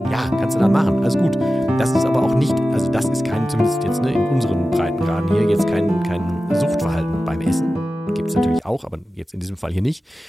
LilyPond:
\new Staff \with { instrumentName = "Nylon-string guitar" } { \time 2/4 \key c \major \tempo 4 = 70 << { \tuplet 3/2 { r8 e'4 } r4 | \key a \minor \tuplet 3/2 { r8 e'4 } r4 | \tuplet 3/2 { r8 f'4 } r4 | \tuplet 3/2 { r4 e'8 r4 d'8 } |
\tuplet 3/2 { r4 c'8 r4 b8 } | } \\ { \tuplet 3/2 { c4 g8 e'8 d'8 e'8 } | \tuplet 3/2 { c4 a8 e'8 d'8 e'8 } | \tuplet 3/2 { d4 b8 f'8 e'8 f'8 } | \tuplet 3/2 { e8 gis8 gis8 f8 a8 a8 } |
\tuplet 3/2 { e8 a8 a8 e8 gis8 gis8 } | } >> }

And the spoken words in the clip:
Ja, kannst du da machen, alles gut. Das ist aber auch nicht, also das ist kein, zumindest jetzt ne, in unseren Breitengraden hier, jetzt kein, kein Suchtverhalten beim Essen. Gibt es natürlich auch, aber jetzt in diesem Fall hier nicht.